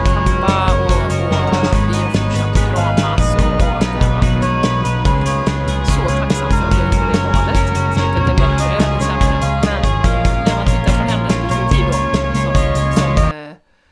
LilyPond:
<<
  \new Staff \with { instrumentName = "Melodica" } { \time 4/4 \key cis \mixolydian \tempo 4 = 144 cis''4 \tuplet 3/2 { dis''8 dis''16 cis''8.~ } cis''8 dis''4 cis''8 | cis''8 dis''8 cis''8 r4 eis''4 dis''8 | dis''8 eis''8 dis''8 r4 cis''4 b'8 | b'8 cis''8 b'4 cis''4 b'8 ais'8~ |
ais'2. cis''8 cis''8 | cis''8 dis''4 cis''4 eis''8 dis''8 cis''8 | eis''4. r4. cis''8 cis''8~ | cis''8 cis''4. dis''4. dis''8 | }
  \new Staff \with { instrumentName = "Clean electric guitar" } { \time 4/4 \key cis \mixolydian fis8 fis'8 cis'8 ais'8 cis'8 fis'8 ais'8 fis'8 | gis,8 dis'8 b8 b'8 gis8 dis'8 b'8 dis'8 | b,8 dis'8 b8 b'8 fis8 dis'8 b'8 dis'8 | cis8 eis'8 cis'8 gis'8 gis8 eis'8 gis'8 dis'16 eis'16 |
fis8 fis'8 cis'8 gis'16 ais'16 cis'8 fis'8 ais'8 fis'8 | <cis gis'>8 eis'8 gis'8 cis'8 gis'8 cis'8 eis'8 gis'8 | <ais, ais'>8 eis'8 ais'8 cis'8 ais'8 cis'8 eis'8 ais'8 | <cis cis''>8 eis'8 cis''8 cis'8 cis''8 cis'8 eis'8 dis8 | }
  \new Staff \with { instrumentName = "Clean electric guitar" } { \time 4/4 \key cis \mixolydian <fis cis' fis' ais'>8 <cis' fis' ais'>8 <fis cis' fis' ais'>8 <cis' fis' ais'>8 <fis cis' fis' ais'>8 <cis' fis' ais'>8 <fis cis' fis' ais'>8 <cis' fis' ais'>8 | <gis, dis gis b dis' b'>8 <gis b dis' b'>8 <gis b dis' b'>8 <gis b dis' b'>8 <gis, dis gis b dis' b'>8 <gis b dis' b'>8 <gis b dis' b'>8 <gis b dis' b'>8 | <b, dis fis b dis' b'>8 <fis b dis' b'>8 <fis b dis' b'>8 <fis b dis' b'>8 <b, dis fis b dis' b'>8 <fis b dis' b'>8 <fis b dis' b'>8 <fis b dis' b'>8 | <cis gis cis' eis' gis'>8 <cis' eis' gis'>8 <gis cis' eis' gis'>8 <cis' eis' gis'>8 <cis gis cis' eis' gis'>8 <cis' eis' gis'>8 <gis cis' eis' gis'>8 <cis' eis' gis'>8 |
<fis cis' fis' ais'>8 <cis' fis' ais'>8 <fis cis' fis' ais'>8 <cis' fis' ais'>8 <fis cis' fis' ais'>8 <cis' fis' ais'>8 <fis cis' fis' ais'>8 <cis' fis' ais'>8 | <cis gis cis' eis' gis'>8 <cis' eis' gis'>8 <gis cis' eis' gis'>8 <cis' eis' gis'>8 <cis gis cis' eis' gis'>8 <cis' eis' gis'>8 <gis cis' eis' gis'>8 <cis' eis' gis'>8 | <ais, eis ais cis' eis' ais'>8 <ais cis' eis' ais'>8 <ais cis' eis' ais'>8 <ais cis' eis' ais'>8 <ais, eis ais cis' eis' ais'>8 <ais cis' eis' ais'>8 <ais cis' eis' ais'>8 <ais cis' eis' ais'>8 | <cis gis cis' eis' cis''>8 <cis' eis' cis''>8 <gis cis' eis' cis''>8 <cis' eis' cis''>8 <cis gis cis' eis' cis''>8 <cis' eis' cis''>8 <gis cis' eis' cis''>8 <dis' g' ais'>8 | }
  \new Staff \with { instrumentName = "Picked electric bass" } { \clef bass \time 4/4 \key cis \mixolydian fis,,4 fis,,8 fis,,8 fis,,8 fis,,8 fis,,8 fis,,8 | gis,,4 gis,,8 gis,,8 gis,,8 gis,,8 gis,,8 ais,,8 | b,,4 b,,8 b,,8 b,,8 b,,8 b,,8 b,,8 | cis,4 cis,8 cis,8 cis,8 cis,8 cis,8 eis,,8 |
fis,,4 fis,,8 fis,,8 fis,,8 fis,,8 fis,,8 b,,8 | cis,4 cis,8 cis,8 cis,8 cis,8 cis,8 gis,,8 | ais,,4 ais,,8 ais,,8 ais,,8 ais,,8 ais,,8 b,,8 | cis,4 cis,8 cis,8 cis,8 cis,8 cis,8 dis,8 | }
  \new DrumStaff \with { instrumentName = "Drums" } \drummode { \time 4/4 <hh bd>8 <hh bd>8 <hh sn>8 <hh bd>8 <hh bd>8 hh8 sn8 sn16 sn16 | <hh bd>8 hh8 <hh sn>8 hh8 <hh bd>8 hh8 <hh sn>8 <hh bd>8 | <hh bd>8 <hh bd>8 <hh sn>8 <hh bd>8 <hh bd>8 hh8 <hh sn>8 hh8 | <hh bd>8 hh8 <hh sn>8 hh8 <hh bd>8 hh8 <hh sn>8 <hh bd>8 |
<hh bd>8 <hh bd>8 <hh sn>8 <hh bd sn>8 <hh bd>8 hh8 sn8 toml16 tomfh16 | <cymc bd>8 hh8 <hh sn>8 <hh sn>8 <hh bd>8 hh8 <hh sn>8 <hh bd>8 | <hh bd>8 <hh bd>8 <hh sn>8 <hh bd>8 <hh bd>8 hh8 <hh sn>8 hh8 | <hh bd>8 hh8 <hh sn>8 <hh sn>8 <hh bd>8 hh8 <hh sn>8 <hh bd>8 | }
>>